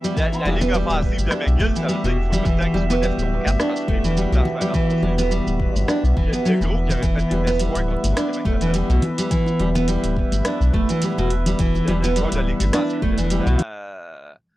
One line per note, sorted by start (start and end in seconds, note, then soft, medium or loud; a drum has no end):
0.00 13.63 E3 medium
0.00 13.63 B3 medium
0.00 6.99 F#4 medium
0.00 7.02 G4 medium
0.00 13.63 E5 medium
0.04 0.16 G3 medium
0.04 shaker medium
0.17 0.44 E3 medium
0.17 kick loud
0.17 shaker soft
0.32 high bongo soft
0.32 shaker soft
0.45 0.83 E1 medium
0.45 0.54 G3 medium
0.45 high bongo soft
0.61 0.73 B3 loud
0.61 high bongo medium
0.61 low conga medium
0.61 shaker medium
0.74 1.30 G3 medium
0.74 shaker medium
0.89 1.10 D1 medium
0.89 shaker soft
1.02 kick medium
1.18 1.27 G1 medium
1.18 high conga medium
1.18 shaker medium
1.31 1.58 D4 medium
1.31 cross-stick medium
1.31 shaker medium
1.46 1.56 B1 medium
1.46 shaker soft
1.59 1.71 E1 loud
1.59 1.75 A3 medium
1.59 kick loud
1.76 1.88 E3 medium
1.76 shaker medium
1.89 2.03 G3 medium
1.89 shaker medium
2.04 2.40 E1 medium
2.04 2.16 B2 medium
2.04 high conga medium
2.04 shaker soft
2.32 2.45 G3 medium
2.32 low conga medium
2.32 shaker medium
2.45 2.67 E1 medium
2.45 2.73 E3 medium
2.45 kick loud
2.45 shaker soft
2.61 high bongo soft
2.61 shaker soft
2.74 3.11 E1 medium
2.74 2.83 G3 medium
2.74 high bongo soft
2.90 3.01 B3 medium
2.90 high bongo soft
2.90 shaker medium
3.03 3.58 G3 medium
3.03 shaker medium
3.18 3.38 D1 medium
3.18 high conga soft
3.18 shaker soft
3.46 3.56 G1 medium
3.46 high conga medium
3.46 shaker medium
3.60 3.87 D4 medium
3.60 cross-stick medium
3.60 shaker medium
3.76 shaker soft
3.88 4.26 E1 medium
3.88 4.03 A3 medium
3.88 kick loud
3.88 high conga medium
4.04 4.16 E3 medium
4.04 shaker medium
4.17 4.31 G3 medium
4.17 shaker medium
4.32 4.42 B1 loud
4.32 4.45 B2 medium
4.32 high conga medium
4.32 shaker soft
4.45 high bongo soft
4.45 low conga medium
4.61 4.73 G3 medium
4.61 shaker medium
4.74 5.01 E3 medium
4.74 kick loud
4.74 shaker medium
4.90 high bongo soft
4.90 shaker soft
5.02 5.40 E1 medium
5.02 5.11 G3 medium
5.02 high bongo soft
5.18 5.30 B3 loud
5.18 high bongo soft
5.18 low conga medium
5.18 shaker medium
5.31 5.87 G3 medium
5.31 shaker medium
5.47 5.67 D1 medium
5.47 high conga soft
5.47 shaker soft
5.60 kick medium
5.75 5.85 G1 medium
5.75 high conga medium
5.75 shaker medium
5.88 6.02 D4 medium
5.88 cross-stick medium
5.88 shaker medium
6.03 6.13 B1 loud
6.03 shaker soft
6.17 6.28 E1 loud
6.17 6.32 E3 medium
6.17 kick loud
6.33 6.44 B3 medium
6.33 shaker medium
6.45 6.60 F#3 medium
6.45 shaker medium
6.61 6.97 E1 medium
6.61 6.68 E3 medium
6.61 high conga medium
6.61 shaker soft
6.89 7.01 B2 medium
6.89 low conga medium
6.89 shaker medium
7.02 7.24 E1 medium
7.02 7.30 E3 medium
7.02 13.63 E4 medium
7.02 13.63 B4 medium
7.02 kick loud
7.02 closed hi-hat soft
7.02 shaker soft
7.18 high bongo soft
7.18 shaker soft
7.31 7.69 E1 medium
7.31 7.40 G3 medium
7.31 closed hi-hat soft
7.31 high bongo soft
7.47 7.58 B3 loud
7.47 high bongo medium
7.47 shaker medium
7.60 8.16 G3 medium
7.60 closed hi-hat soft
7.60 shaker soft
7.75 7.96 D1 medium
7.75 closed hi-hat soft
7.75 high conga soft
7.75 shaker soft
8.04 8.13 G1 medium
8.04 closed hi-hat soft
8.04 high conga medium
8.04 shaker medium
8.17 8.44 D4 medium
8.17 cross-stick medium
8.17 closed hi-hat soft
8.17 shaker medium
8.33 shaker soft
8.45 8.83 E1 medium
8.45 8.60 A3 medium
8.45 kick loud
8.45 high conga medium
8.61 8.73 E3 medium
8.61 closed hi-hat soft
8.61 shaker medium
8.74 8.88 G3 medium
8.74 closed hi-hat soft
8.74 shaker medium
8.89 8.99 B1 loud
8.89 9.02 B2 medium
8.89 high conga medium
8.89 shaker soft
9.02 closed hi-hat soft
9.02 high bongo soft
9.02 low conga medium
9.18 9.30 G3 medium
9.18 closed hi-hat soft
9.18 shaker medium
9.31 9.58 E3 medium
9.31 kick loud
9.31 closed hi-hat medium
9.31 shaker soft
9.46 high bongo soft
9.46 shaker soft
9.59 9.97 E1 medium
9.59 9.69 G3 medium
9.59 closed hi-hat soft
9.59 high bongo soft
9.75 9.87 B3 loud
9.75 high bongo soft
9.75 low conga medium
9.75 shaker medium
9.88 10.44 G3 medium
9.88 closed hi-hat medium
9.88 shaker medium
10.04 10.24 D1 medium
10.04 closed hi-hat soft
10.04 shaker soft
10.16 kick medium
10.32 10.42 G1 medium
10.32 closed hi-hat soft
10.32 high conga medium
10.32 shaker medium
10.45 10.73 D4 medium
10.45 cross-stick medium
10.45 closed hi-hat medium
10.45 shaker soft
10.60 10.70 B1 loud
10.60 shaker soft
10.74 10.85 E1 loud
10.74 10.89 A3 medium
10.74 kick loud
10.89 11.02 E3 medium
10.89 closed hi-hat soft
10.89 shaker medium
11.02 11.17 G3 medium
11.02 closed hi-hat medium
11.02 shaker medium
11.18 11.54 E1 medium
11.18 11.30 B2 medium
11.18 high conga medium
11.18 shaker soft
11.30 closed hi-hat soft
11.46 11.59 G3 medium
11.46 closed hi-hat soft
11.46 low conga medium
11.46 shaker medium
11.59 11.81 E1 loud
11.59 11.87 E3 medium
11.59 kick loud
11.59 closed hi-hat medium
11.59 shaker soft
11.75 high bongo soft
11.75 shaker soft
11.88 12.26 E1 medium
11.88 11.97 G3 medium
11.88 closed hi-hat soft
11.88 high bongo medium
12.03 12.15 B3 loud
12.03 high bongo soft
12.03 shaker medium
12.16 12.72 G3 medium
12.16 closed hi-hat medium
12.16 shaker soft
12.31 12.53 D1 medium
12.31 closed hi-hat soft
12.31 high conga soft
12.31 shaker soft
12.60 12.70 G1 medium
12.60 closed hi-hat soft
12.60 high conga medium
12.60 shaker medium
12.73 13.01 D4 medium
12.73 cross-stick medium
12.73 closed hi-hat medium
12.73 shaker soft
12.90 shaker soft
13.02 13.40 E1 medium
13.02 13.17 A3 medium
13.02 kick medium
13.02 high conga medium
13.18 13.30 E3 medium
13.18 closed hi-hat soft
13.18 shaker medium
13.30 13.45 G3 medium
13.30 closed hi-hat medium
13.30 shaker medium
13.46 13.56 B1 loud
13.46 13.59 B2 medium
13.46 high conga medium
13.46 shaker soft
13.59 closed hi-hat soft
13.59 high bongo soft
13.59 low conga medium